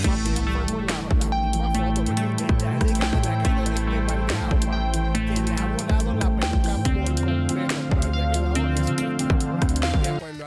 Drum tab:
CC |x-----------------------------------------------|------------------------------------------------|------------------------------------------------|------------------------------------------------|
HH |x-----x--x--------x-----x--------x--------x-----|x-----x--x--x-----x-----x-----x-x-x-------x-----|x-----x--x--------x-----x--------x--------x-----|x-----x--x--x-----x-----x-----x-----------o-----|
SD |------------------------o-----------------------|------------------------------r-----o-----------|------------------------o-----------------------|------------------------------r-----o-----------|
BD |o-----------------------------o-----------------|---------------------o--------o--------o--------|o-----------------------------o-----------------|---------------------o--------o--------o--------|

CC |------------------------------------------------|------------------------------------------------|
HH |x-----x--x--------x-----x--------x--------x-----|x-----x--x--x-----x-----x-----x-x-x-------x-----|
SD |------------------------o-----------------------|------------------------------r-----o-----------|
BD |o-----------------------------o-----------------|---------------------o--------o--------o--------|